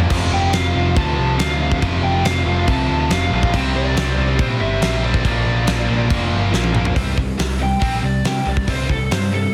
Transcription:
Already playing: F3 A#3
0.10 F1 F2 C3 F3, kick, crash
0.33 F1 G5
0.53 F1 F2 C3 F3 F5, snare, crash
0.75 F1 F2 C3 F3
0.96 D2 F2 C3 F3 A5, kick, crash
1.18 C2
1.39 D2 F2 C3 F3 F5, snare, crash
1.61 F2 C3 F3
1.72 kick
1.82 F1 F2 C3 F3, kick, crash
2.03 F1 G5
2.25 F1 F2 C3 F3 F5, snare, crash
2.46 F1 F2 C3 F3
2.67 C2 F2 C3 F3 A5, kick, crash
2.89 D2
3.10 F1 F2 C3 F3 F5, snare, crash
3.31 A#1 F2 C3 F3
3.43 kick
3.53 C2 C3 G3 C4, kick, crash
3.75 C2 D5
3.95 C2 C3 G3 C4, snare, crash
4.17 C2 C3 G3 C4
4.38 A#2 C3 G3 C4 C5, kick, crash
4.61 G1 E5
4.81 A#1 C3 G3 C4, snare, crash
5.03 C3 G3 C4 D5
5.14 kick
5.23 A#1 A#2 F3 A#3, kick, crash
5.46 A#1
5.67 A#1 A#2 F3 A#3, snare, crash
5.87 A#1 A#2 F3 A#3
6.09 F1 A#2 F3 A#3, kick, crash
6.32 G1
6.52 A#1 A#2 F3 A#3, snare
6.64 high tom
6.73 A#1 A#2 F3 A#3, mid tom
6.85 floor tom
6.94 C2 C3 G3 C4, kick, open hi-hat
7.17 C3 G3, kick
7.38 C2 C3 G3, snare, open hi-hat
7.59 C3 G3
7.63 G5
7.80 A#1 C3 G3 C4, kick, open hi-hat
8.02 C2 C3 G3 D5
8.25 C3 G3 G5, snare, open hi-hat
8.45 C2 C3 G3 D5
8.57 kick
8.68 C2 C3 G3 C4 C5, kick, open hi-hat
8.89 C2 C3 G3 A4, kick
9.11 G2 C3 G3 C5, snare, open hi-hat
9.32 C3 G3 A4

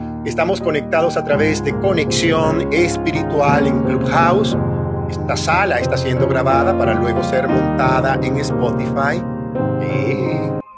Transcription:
Already playing: D#2 A#2 D#3 A#4 G5
0.25 A#2
0.60 G3 D#5
0.96 D#3 G5
1.32 C#2 G#2 C#3 F3 G#3
1.70 G#2 A#2 A#3
2.07 C3 F3 C4
2.43 C#2 C#3 F3 G#3 C#4
2.77 G#2 F3 F4
3.13 C#3 D#3 D#4
3.47 D#2 C#3 G#3 A#3 C#4
3.84 A#2 C3 C4
4.17 A#2 D#3 A#3
4.51 F2 G#2 C3 D#3 G#3
4.85 C3
5.18 D#3
5.52 F2
5.82 C3 C#3 C4
6.17 C#3 F3 C#4
6.50 F2 F3 A#3 C#4 F4
6.83 C#3 G3 G4
7.16 F2 F3 F4
7.49 D#2 D#3 G3 A#3 D#4
7.82 A#2 C#3 C#4
8.14 C4
8.18 C3 D#3
8.50 A#2 G3 A#3
9.55 G#2 C3 D#3 C4
9.90 C#4
9.94 C#3 D#3
10.25 D#4
10.30 G#2 D#3

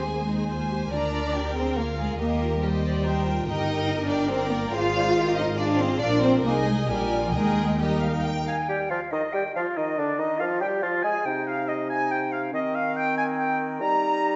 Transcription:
Already playing: D#2 C5 G#5
0.06 G#3 G#4
0.13 A#3
0.20 G#3
0.27 D#4
0.49 F4 C5 G#5
0.71 G4
0.91 D2 D4 F4 A#4 D5 A#5
1.13 F4
1.34 G4 A#4 G5
1.56 C4 G#4 C5
1.77 A#3 F4 A#4 F5
1.98 G#3 G#4
2.18 D#2 A#3 D#4 G4 A#4 D#5
2.41 F4
2.62 G3 G4 A#4 C5 D#5
2.83 D5
3.04 D#4 A#4 C5 G5
3.25 F4
3.46 G1 D#4 G4 A#4 D#5 G5
3.67 G4
3.89 D#5
4.08 D4 D5 G5
4.30 C4 A#4 C5 D5 G5
4.51 A#3 A#4
4.73 G#1 F4 G#4 C5 F5
4.96 D5
5.16 G4 A#4 C5 D#5
5.37 D#4 F4 D#5
5.58 D4 F4 G#4 C5 D5 F5
5.80 C4 C5
6.00 A#1 D4 F4 A#4 D5 F5
6.22 C4 C5 G5
6.44 C2 A#3 D#4 G#4 A#4 D#5 G#5
6.66 G#3 G#4
6.88 A#1 G3 F4 G4 A#4 D5 G#5
7.23 F3 F4
7.33 D#2 G#3 D#4 G#4 A#4 D#5 G5
7.80 G3 D#4 G4 A#4 D#5
8.01 F5
8.24 G5
8.47 F5 G#5
8.68 G3 G4 G5
8.90 F3 F4 F5
9.11 D#3 D#4 D#5
9.33 G3 G4 G5
9.55 F3 F4 F5
9.76 D#3 D#4 D#5
9.97 D3 D4 D5
10.19 D#3 D#4 D#5
10.39 F3 F4 F5
10.60 G3 G4 G5
10.82 F3 F4 F5
11.03 G#3 G#4 G#5
11.25 C3 D#4 G5
11.47 F5
11.68 D#5
11.89 G#5
12.11 G5
12.32 F5
12.53 D#3 C4 D#5
12.75 F5
12.96 G5
13.17 G#5
13.38 G5
13.80 G3 D#4 A#5

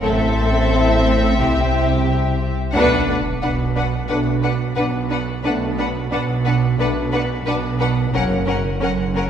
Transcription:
0.04 A1 A2 C4 E4 A4 E5
1.41 C2 C3 G4
2.73 B1 B2 A3 D4 B4 F#5, sub drop
3.08 D4 B4 F#5
3.42 B1 B2 D4 B4 F#5
3.75 D4 B4 F#5
4.09 B1 B2 A3 D4 B4 F#5
4.43 D4 B4 F#5
4.75 B1 B2 D4 B4 F#5
5.10 D4 B4 F#5
5.43 B1 B2 A3 D4 B4 F#5
5.78 D4 B4 F#5
6.12 B1 B2 D4 B4 F#5
6.44 D4 B4 F#5
6.78 B1 B2 A3 D4 B4 F#5
7.12 D4 B4 F#5
7.45 B1 B2 D4 B4 F#5
7.79 D4 B4 F#5
8.13 F#1 F#2 A#3 C#4 A#4 F#5
8.46 C#4 A#4 F#5
8.80 F#1 F#2 C#4 A#4 F#5
9.15 C#4 A#4 F#5

